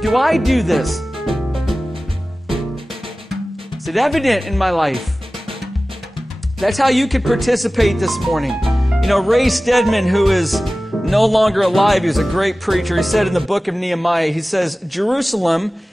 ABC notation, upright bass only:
X:1
M:3/4
L:1/8
Q:"Swing" 1/4=147
K:Fmix
V:1 name="Upright bass" clef=bass
F,,2 E,,2 D,,2 | C,,2 E,,2 F,,2 | B,,, z4 z | z6 |
z6 | z6 | G,,2 F,,2 B,,,2 | C,,2 D,,2 =E,, z |
F,,2 G,,2 A,,2 | C, z B,,2 A,,2 | F,,2 E,,2 C,,2 |]